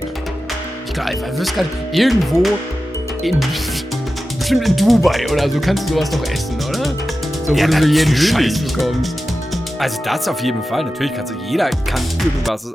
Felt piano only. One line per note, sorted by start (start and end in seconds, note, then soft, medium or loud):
3.92 4.04 D4 medium
3.92 4.04 E4 medium
3.92 4.04 G4 medium
5.76 5.86 D4 medium
5.76 5.86 E4 medium
5.76 5.86 G4 loud
5.87 7.20 D4 medium
5.87 7.20 E4 medium
5.87 7.20 G4 medium
7.23 7.80 D4 medium
7.23 7.80 E4 medium
7.23 7.80 G4 medium
7.82 7.95 B3 medium
7.82 7.95 D#4 medium
7.82 7.95 A4 medium
8.79 8.92 B3 medium
8.79 8.92 D#4 medium
8.79 8.92 A4 loud
11.72 11.85 D4 medium
11.72 11.85 E4 medium
11.72 11.85 G4 medium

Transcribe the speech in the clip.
stimmt. Einfach. Ja. Ich glaube, ich wüsste gar nicht, irgendwo in, bestimmt in Dubai oder so kannst du sowas doch essen, oder? So, wo Ja, du so jeden. Scheiß bekommst. Also das auf jeden Fall. Natürlich kannst du, jeder kann irgendwas,